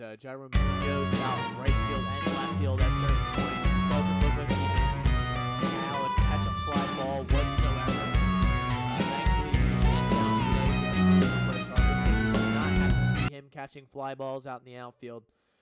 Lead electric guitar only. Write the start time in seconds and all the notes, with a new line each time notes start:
0.56 D5
0.82 C#5
1.38 A#4
1.68 C#5
2.82 D5
3.35 E5
3.65 C#5
3.91 A4
4.22 A4
4.50 A#4
5.07 D#5
5.36 D5
5.94 B4
6.22 D5
7.35 D5
7.88 E5
8.15 C#5
8.45 C#5
8.70 A4
9.00 A#4
9.85 B4
10.46 A4
10.70 D#5
11.23 F5
11.53 D#5
11.77 F#5
12.36 F5
12.62 F#5
13.17 F5